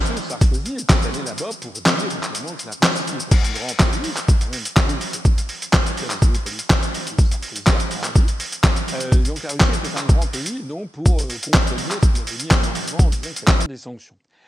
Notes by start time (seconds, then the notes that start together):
0.06 shaker
0.17 closed hi-hat, shaker
0.30 shaker
0.41 kick, closed hi-hat, shaker
0.54 shaker
0.66 closed hi-hat, shaker
0.78 shaker
0.89 kick, snare, clap, closed hi-hat, shaker
1.02 shaker
1.14 closed hi-hat, shaker
1.26 shaker
1.38 closed hi-hat, shaker
1.51 shaker
1.62 closed hi-hat, shaker
1.75 shaker
1.86 snare, clap, closed hi-hat, shaker
1.99 shaker
2.10 closed hi-hat, shaker
2.23 clap, shaker
2.35 closed hi-hat, shaker
2.47 shaker
2.59 closed hi-hat, shaker
2.72 shaker
2.83 snare, clap, closed hi-hat, shaker
2.96 shaker
3.07 closed hi-hat, shaker
3.20 shaker
3.31 kick, crash, shaker
3.44 closed hi-hat, shaker
3.55 open hi-hat, shaker
3.69 closed hi-hat, shaker
3.79 kick, snare, clap, shaker
3.93 closed hi-hat, shaker
4.04 open hi-hat, shaker
4.17 clap, closed hi-hat, shaker
4.28 kick, shaker
4.41 closed hi-hat, shaker
4.53 open hi-hat, shaker
4.65 closed hi-hat, shaker
4.76 kick, snare, clap, shaker
4.89 closed hi-hat, shaker
5.01 open hi-hat, shaker
5.13 closed hi-hat, shaker
5.25 kick, shaker
5.38 closed hi-hat, shaker
5.49 open hi-hat, shaker
5.62 closed hi-hat, shaker
5.73 kick, snare, clap, shaker
5.86 closed hi-hat, shaker
5.97 open hi-hat, shaker
6.10 clap, closed hi-hat, shaker
6.22 kick, shaker
6.34 closed hi-hat, shaker
6.46 open hi-hat, shaker
6.59 closed hi-hat, shaker
6.70 kick, snare, clap, shaker
6.83 closed hi-hat, shaker
6.94 open hi-hat, shaker
7.07 closed hi-hat, shaker
7.18 kick, shaker
7.31 closed hi-hat, shaker
7.42 open hi-hat, shaker
7.56 closed hi-hat, shaker
7.66 kick, snare, clap, shaker
7.80 closed hi-hat, shaker
7.91 open hi-hat, shaker
8.04 clap, closed hi-hat, shaker
8.15 kick, shaker
8.28 closed hi-hat, shaker
8.40 open hi-hat, shaker
8.52 closed hi-hat, shaker
8.63 kick, snare, clap, shaker
8.76 closed hi-hat, shaker
8.88 open hi-hat, shaker
9.00 closed hi-hat, shaker
9.12 kick, shaker
9.25 closed hi-hat, shaker
9.36 open hi-hat, shaker
9.49 closed hi-hat, shaker
9.60 kick, snare, clap, shaker
9.73 closed hi-hat, shaker
9.84 open hi-hat, shaker
9.97 clap, closed hi-hat, shaker
10.09 kick, shaker
10.22 closed hi-hat, shaker
10.33 open hi-hat, shaker
10.46 closed hi-hat, shaker
11.06 kick, shaker
11.19 closed hi-hat, shaker
11.30 open hi-hat, shaker
11.43 closed hi-hat, shaker
11.54 kick, snare, clap, shaker
11.67 closed hi-hat, shaker
11.78 open hi-hat, shaker
11.91 clap, closed hi-hat, shaker
12.03 kick, shaker
12.15 closed hi-hat, shaker
12.27 open hi-hat, shaker
12.40 closed hi-hat, shaker
12.51 kick, snare, clap, shaker
12.63 closed hi-hat, shaker
12.75 open hi-hat, shaker
12.88 closed hi-hat, shaker
12.99 kick, shaker
13.12 closed hi-hat, shaker
13.23 open hi-hat, shaker
13.36 closed hi-hat, shaker
13.47 kick, snare, clap, shaker
13.61 closed hi-hat, shaker